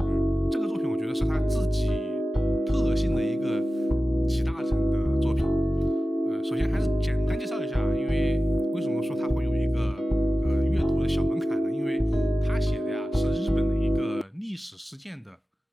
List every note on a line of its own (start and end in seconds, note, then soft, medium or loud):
0.00 0.46 F#1 loud
0.00 1.35 C#4 medium
0.00 1.35 E4 medium
0.00 1.33 F#4 medium
0.00 1.35 A4 medium
0.00 1.35 E5 loud
1.21 1.33 A1 medium
1.34 1.93 G#1 medium
1.34 1.83 C4 loud
1.34 1.83 D#4 medium
1.34 1.83 F#4 medium
1.34 1.83 G#4 medium
1.34 1.84 D#5 loud
1.88 2.32 C4 medium
1.88 2.32 D#4 medium
1.88 2.32 F#4 medium
1.88 2.32 G#4 medium
1.88 2.32 D#5 loud
2.34 2.53 G#1 loud
2.34 2.66 G#3 medium
2.34 2.66 C#4 medium
2.34 2.67 E4 medium
2.34 2.67 F#4 medium
2.34 2.67 B4 medium
2.34 2.67 D#5 medium
2.69 3.16 G#1 loud
2.69 4.40 G#3 medium
2.69 4.40 C#4 medium
2.69 4.40 E4 medium
2.69 4.40 F#4 medium
2.69 4.40 B4 medium
2.69 4.40 D#5 loud
3.91 4.49 B1 medium
4.58 5.33 G#3 medium
4.58 5.33 C#4 medium
4.58 5.34 E4 medium
4.58 5.34 F#4 medium
4.58 5.34 B4 medium
4.58 5.34 D#5 loud
4.72 5.01 G#1 medium
5.05 5.40 C#2 medium
5.39 5.86 F#1 loud
5.39 6.74 C#4 medium
5.39 6.74 E4 medium
5.39 6.72 F#4 medium
5.39 6.74 A4 medium
5.39 6.74 E5 loud
6.60 6.72 A1 medium
6.73 7.32 G#1 loud
6.73 7.23 C4 medium
6.73 7.23 D#4 medium
6.73 7.23 F#4 medium
6.73 7.23 G#4 medium
6.73 7.23 D#5 loud
7.27 7.71 C4 medium
7.27 7.71 D#4 medium
7.27 7.72 F#4 medium
7.27 7.72 G#4 medium
7.27 7.72 D#5 loud
7.73 7.93 G#1 loud
7.73 8.06 G#3 medium
7.73 8.06 C#4 medium
7.73 8.06 E4 medium
7.73 8.06 F#4 medium
7.73 8.06 B4 medium
7.73 8.06 D#5 loud
8.08 8.55 G#1 loud
8.08 9.79 G#3 medium
8.08 9.79 C#4 medium
8.08 9.80 E4 medium
8.08 9.80 F#4 medium
8.08 9.80 B4 medium
8.08 9.80 D#5 loud
9.30 9.88 B1 medium
9.97 10.73 G#3 medium
9.97 10.73 C#4 medium
9.97 10.73 E4 medium
9.97 10.73 F#4 medium
9.97 10.73 B4 medium
9.97 10.73 D#5 loud
10.11 10.40 G#1 medium
10.45 10.80 C#2 medium
10.78 11.25 F#1 loud
10.78 12.13 C#4 medium
10.78 12.13 E4 medium
10.78 12.11 F#4 medium
10.78 12.14 A4 medium
10.78 12.14 E5 loud
12.00 12.11 A1 medium
12.13 12.71 G#1 medium
12.13 12.62 C4 medium
12.13 12.62 D#4 medium
12.13 12.62 F#4 medium
12.13 12.62 G#4 medium
12.13 12.62 D#5 loud
12.67 13.11 C4 medium
12.67 13.11 D#4 medium
12.67 13.11 F#4 medium
12.67 13.11 G#4 medium
12.67 13.11 D#5 medium
13.12 13.32 G#1 loud
13.12 13.45 G#3 medium
13.12 13.45 C#4 medium
13.12 13.45 E4 medium
13.12 13.45 F#4 medium
13.12 13.45 B4 medium
13.12 13.45 D#5 loud
13.48 13.95 G#1 loud
13.48 14.21 G#3 medium
13.48 14.21 C#4 medium
13.48 14.21 E4 medium
13.48 14.21 F#4 medium
13.48 14.21 B4 medium
13.48 14.21 D#5 loud